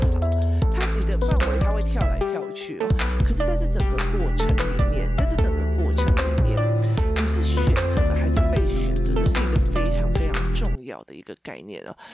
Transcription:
Already playing: C5
0.02 E2, kick, closed hi-hat
0.12 closed hi-hat
0.22 E5, closed hi-hat
0.32 closed hi-hat
0.42 closed hi-hat
0.62 A1 A4, kick, closed hi-hat
0.72 closed hi-hat
0.82 clap, closed hi-hat
0.92 closed hi-hat
1.02 closed hi-hat
1.11 closed hi-hat
1.21 B4, open hi-hat
1.31 C2, kick, closed hi-hat
1.36 closed hi-hat
1.41 C5, clap, closed hi-hat
1.46 closed hi-hat
1.51 closed hi-hat
1.61 A1 D5, kick, closed hi-hat
1.71 closed hi-hat
1.81 closed hi-hat
1.91 closed hi-hat
2.01 E1 E5, kick, closed hi-hat
2.21 E3 D4 G4
2.80 A4
2.90 B1, kick
3.00 B4, clap
3.20 E1, kick
3.40 D5
3.80 E1 G4, kick
4.00 clap
4.40 A4
4.49 E1, kick
4.59 B4, clap
4.79 E1 D5, kick
5.18 E1 E5, kick
5.38 D2 D3 C4 F4 A4, kick
5.98 B4
6.08 D2, kick
6.18 C5, clap
6.38 A2, kick
6.57 D5
6.98 D2 A4, kick
7.17 clap
7.57 B4
7.67 F2, kick
7.77 C5, clap
7.97 D2 D5, kick
8.37 D2 E5, kick
8.56 E1 E3 D4 G4, kick, closed hi-hat
8.66 closed hi-hat
8.76 closed hi-hat
8.86 closed hi-hat
8.96 closed hi-hat
9.06 closed hi-hat
9.16 A4
9.26 B1, kick, closed hi-hat
9.36 B4, clap, closed hi-hat
9.46 closed hi-hat
9.56 E1, kick, closed hi-hat
9.66 closed hi-hat
9.76 D5, closed hi-hat
9.86 closed hi-hat
9.95 closed hi-hat
10.15 E1 G4, kick, closed hi-hat
10.25 closed hi-hat
10.35 clap, closed hi-hat
10.45 closed hi-hat
10.55 closed hi-hat
10.65 closed hi-hat

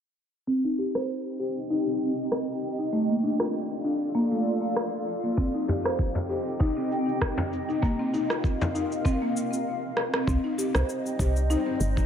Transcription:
0.47 C4 D#4 G4 D#5 G5, cabasa
0.64 D#4
0.79 G4, cabasa
0.95 C5, cross-stick
1.10 cabasa
1.27 cabasa
1.39 G4, cabasa
1.57 cabasa
1.70 D#4, cabasa
1.87 C4
2.02 cabasa
2.19 cabasa
2.32 cross-stick, cabasa
2.63 cabasa
2.79 D#4, cabasa
2.92 A3 F4 A4 D5 F5, cabasa
3.09 A#3
3.23 D4, cabasa
3.40 F4, cross-stick, cabasa
3.55 cabasa
3.71 cabasa
3.84 D4, cabasa
4.02 cabasa
4.15 A#3, cabasa
4.32 A3
4.47 cabasa
4.63 cabasa
4.76 cross-stick, cabasa
5.08 cabasa
5.23 A#3, cabasa
5.37 C4 D#4 G4 D#5 G5, kick, cabasa
5.54 D#4
5.68 G4, frame drum, cabasa
5.85 C5, cross-stick, cabasa
5.99 kick, cabasa
6.15 frame drum, cabasa
6.29 G4, cabasa
6.48 cabasa
6.60 D#4, kick, cabasa
6.77 C4
6.92 cabasa
7.09 cabasa
7.21 kick, cross-stick, cabasa
7.38 frame drum
7.53 cabasa
7.69 D#4, cabasa
7.82 A#3 F4 A#4 F5, kick, cabasa
7.99 C4
8.14 D#4, cabasa
8.30 F4, cross-stick, cabasa
8.44 kick, cabasa
8.61 frame drum, cabasa
8.75 D#4, cabasa
8.92 cabasa
9.05 C4, kick, cabasa
9.22 A#3
9.37 cabasa
9.53 cabasa
9.97 cross-stick
10.14 C4, cross-stick
10.27 C2 G3 C4 D#4 C5 D#5, kick, cabasa
10.44 D#4
10.58 G4, cabasa
10.75 C2 C5, cross-stick, cabasa
10.89 cabasa
11.06 cabasa
11.19 C2 G4, kick, cabasa
11.36 cabasa
11.50 D#4, cabasa
11.66 C4
11.80 G1, cabasa
11.97 kick, cabasa

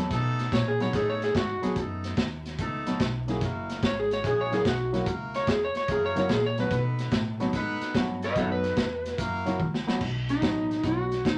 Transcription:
0.10 B2 A3 B3 D#4 A4, kick, snare, closed hi-hat
0.39 snare, closed hi-hat
0.52 A#2 C#5, kick, snare, closed hi-hat
0.68 G#4
0.80 F#3 A3 B3 D#4 F#4 C#5, snare, closed hi-hat
0.93 A2 A3 B3 D#4 G#4 A4, kick, snare, closed hi-hat
1.10 C#5
1.22 G#4, snare, closed hi-hat
1.35 G#2 F#4, kick, snare, closed hi-hat
1.62 F#3 A3 B3 D#4 G#4, muted upright bass stroke, snare, closed hi-hat
1.76 F#2 A3 B3 D#4 A4, kick, closed hi-hat
2.04 snare, closed hi-hat
2.17 D#2, kick, snare, closed hi-hat
2.46 snare, closed hi-hat
2.58 C#2 A3 B3 D#4 A4, kick, closed hi-hat
2.86 F#3 A3 B3 D#4 F#4, snare, closed hi-hat
3.00 B1, kick, snare, closed hi-hat
3.28 F#3 A#3 C#4 E4 G#4, snare, closed hi-hat
3.41 F#1 A#3 E4 F#4 A#4, kick, snare, closed hi-hat
3.70 snare, closed hi-hat
3.83 G#1 C#5, kick, snare, closed hi-hat
4.00 G#4
4.11 C#5, snare, closed hi-hat
4.24 A#1 G#3 E4 F#4 G#4, kick, closed hi-hat
4.41 C#5
4.51 F#3 A#3 C#4 E4 F#4 G#4, snare, closed hi-hat
4.65 B1 F#4, kick, snare, closed hi-hat
4.92 F#3 A#3 C#4 E4 F#4, snare, closed hi-hat
5.06 C#2 A#3 E4 F#4 A#4, kick, closed hi-hat
5.34 C#5, snare, closed hi-hat
5.47 E2 G#4, kick, snare, closed hi-hat
5.64 C#5
5.75 C#5, muted upright bass stroke, snare, closed hi-hat
5.88 F#2 A#3 E4 F#4 A#4, kick, closed hi-hat
5.92 G#4
6.06 C#5
6.16 F#3 A#3 C#4 E4 F#4 C#5, snare, closed hi-hat
6.29 A#2 G#4, kick, snare, closed hi-hat
6.46 C#5
6.58 F#3 A3 B3 D#4 F#4 B4, snare, closed hi-hat
6.70 B2 B3 D#4 A4 B4, kick, snare, closed hi-hat
6.99 snare, closed hi-hat
7.11 A2, kick, snare, closed hi-hat
7.40 F#3 A3 B3 D#4 F#4, snare, closed hi-hat
7.53 G#2 B3 D#4 A4 B4, kick, snare, closed hi-hat
7.81 muted upright bass stroke, snare, closed hi-hat
7.94 G2 F#3 A3 B3 D#4 F#4, kick, snare, closed hi-hat
8.22 B4 D#5, snare, closed hi-hat
8.35 F#2 F#3 A3 B3 D#4 F#4 A4 B4 C#5, kick, snare, closed hi-hat
8.52 B4
8.64 snare, closed hi-hat
8.77 E2, kick, snare, closed hi-hat
9.06 snare, closed hi-hat
9.18 F#2 A#3 E4 F#4 A#4, kick, closed hi-hat
9.46 F#3 A#3 C#4 E4 F#4, snare, closed hi-hat
9.60 C#2, kick, high tom
9.74 snare
9.87 F#3 A3 B3 D#4 F#4, snare
10.01 B1, kick, snare, crash
10.29 D#4, snare, closed hi-hat
10.41 F#3 A3 B3 D#4 F#4, kick, snare, closed hi-hat
10.71 snare, closed hi-hat
10.83 B1 F#3 A3 B3 D#4 F#4, kick, snare, closed hi-hat
11.12 snare, closed hi-hat
11.25 D#2 D#4, kick, snare, closed hi-hat

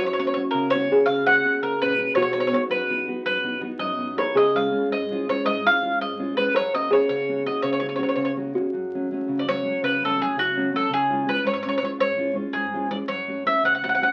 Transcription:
Already playing: F#4
0.00 F#2
0.06 C#5
0.13 C#5
0.18 A#3 C#4 F#4 C#5
0.27 C#5
0.34 A#3 C#4 F#4 C#5
0.51 C#3 A#4
0.70 A#3 C#4 C#5
0.75 F#4
0.90 A#3 C#4 F#4 G#4
1.06 C#3 F5
1.26 A#3 C#4 F#4 F#5
1.44 A#3 C#4 F#4
1.61 C#3 A#4
1.81 A#2 C#4 F#4 B4
1.97 A#3 C#4 F#4
2.15 B2 F#4 C#5
2.22 C#5
2.33 B3 D#4 F#4 C#5
2.40 C#5
2.47 C#5
2.52 B3 D#4 F#4 C#5
2.69 F#2 B4
2.89 B3 D#4 F#4
3.07 B3 D#4 F#4
3.25 F#2 B4
3.44 B3 D#4 F#4
3.60 B3 D#4 F#4
3.79 F#2 D#5
3.98 B3 D#4 F#4
4.17 B3 D#4 F#4 A#4 C#5
4.34 C#3 G#4 D#5
4.54 G#3 C#4 F4 F5
4.71 G#3 C#4 F4
4.89 G#2 D#5
5.10 G#3 C#4 F4
5.28 G#3 C#4 F4 C#5
5.45 G#2 D#5
5.64 G#3 C#4 F4 F5
5.82 G#3 C#4 F4
6.00 G#2 D#5
6.19 G#3 C#4 F4
6.37 G#3 C#4 F4 B4
6.55 F#2 A#4 C#5
6.74 A#3 C#4 F#4 D#5
6.90 A#3 C#4 F#4 G#4 C#5
7.09 C#3 C#5
7.29 A#3 C#4 F#4
7.45 A#3 C#4 F#4 D#5
7.62 C#3 C#5
7.73 C#5
7.80 A#3 C#4 F#4 C#5
7.89 C#5
7.96 A#3 C#4 F#4 C#5
8.03 C#5
8.09 C#5
8.16 C#3 C#5
8.25 C#5
8.36 A#3 C#4 F#4
8.54 A#3 C#4 F#4
8.73 F#2
8.94 F#3 A3 C#4
9.11 F#3 A3 C#4
9.28 C#3
9.39 D5
9.47 F#3 A3 C#4 C#5
9.64 F#3 A3 C#4
9.82 C#3 B4
10.02 F#3 A3 C#4 A4
10.19 F#3 A3 C#4 G#4
10.36 C#3 F#4
10.56 F#3 A3 C#4
10.73 F#3 A3 C#4 A4
10.89 C#3
10.94 G#4
11.09 G#3 C#4 F4
11.26 G#3 C#4 F4 B4
11.44 G#2 C#5
11.54 C#5
11.63 G#3 C#4 F4 C#5
11.69 C#5
11.78 G#3 F4 C#5
11.82 C#4 C#5
11.98 G#2 C#5
12.16 G#3 C#4 F4
12.34 G#3 C#4 F4
12.53 G#2 G#4
12.73 G#3 C#4 F4
12.90 G#3 C#4 F4 D5
13.08 F#2 C#5
13.27 A3 C#4 F#4
13.46 A3 C#4 F#4 E5
13.62 C#3 F#5
13.75 F#5
13.82 A3 C#4 F#4 F#5
13.89 F#5
13.95 F#5
14.00 A3 C#4 F#4 F#5

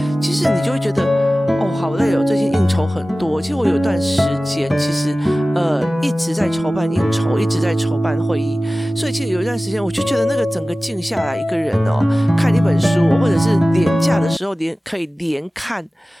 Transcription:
Already playing: D3 G#3 B3 E4 F#5
0.44 C#3 E5
0.97 A3 C#5
1.48 A3 E4
1.99 C#4
2.53 F#2 F#5
3.09 A3
3.64 A3 C#4
4.18 C#3 E5
4.70 D3 D5
5.25 A3 F#4
5.81 E3 B4
6.40 G#3 E4
6.96 A2 C#4 E4
7.00 A4
9.98 C#5
11.17 E5
11.72 A2
12.00 C#4
12.28 E3
12.56 E4
12.83 E3 D5
13.11 C#4
13.35 E3
13.61 E4
13.86 E3 C#5
14.12 C#4

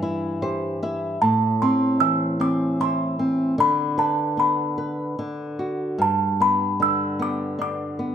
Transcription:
Already playing: G2 E3 G5
0.02 E4
0.42 G4 C5
0.83 E4 E5
1.22 A2 A5
1.62 C4 C6
2.00 E3 E6
2.40 C4 D6
2.80 E4 C6
3.19 C4
3.58 D3 B5
3.98 B4 A5
4.37 B3 B5
4.78 B4
5.19 D3
5.59 F#4
5.98 G2 A5
6.40 B3 B5
6.80 D3 E6
7.19 B3 D6
7.59 D4 D6
7.99 B3

